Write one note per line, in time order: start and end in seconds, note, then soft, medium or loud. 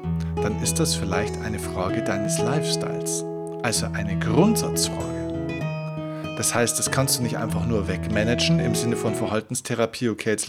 0.03 1.89 E2 medium
0.37 2.24 E3 soft
0.37 0.50 G#4 medium
0.50 0.64 A4 medium
0.64 1.12 B4 medium
1.12 1.26 G#4 medium
1.26 1.89 F#4 medium
1.63 1.89 E4 soft
1.89 2.24 C#3 medium
1.89 3.00 E4 medium
2.24 4.09 E3 soft
2.39 2.51 G#4 medium
2.53 3.76 G#4 medium
3.75 5.61 E2 medium
4.10 5.62 E3 soft
4.37 4.84 G#4 medium
4.74 5.59 E4 soft
4.85 5.00 A4 medium
5.00 5.33 B2 medium
5.00 5.48 B4 medium
5.34 5.61 C#3 soft
5.49 5.60 B4 medium
5.61 7.21 D#3 medium
5.61 6.23 D#5 medium
5.97 7.45 D#4 medium
6.24 7.48 D#5 medium
6.86 7.21 C#3 medium
6.86 7.49 A4 medium
7.22 7.49 D#3 medium
7.48 8.72 E2 medium
7.83 8.47 E3 medium
8.13 8.73 E4 medium
8.47 9.29 E3 soft
8.59 9.29 F#4 medium
8.72 9.08 A2 medium
8.72 9.07 G#4 medium
9.07 9.29 B2 medium
9.07 9.29 E4 medium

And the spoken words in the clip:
dann ist das vielleicht eine Frage deines Lifestyles, also eine Grundsatzfrage. Das heißt, das kannst du nicht einfach nur wegmanagen im Sinne von Verhaltenstherapie, okay, jetzt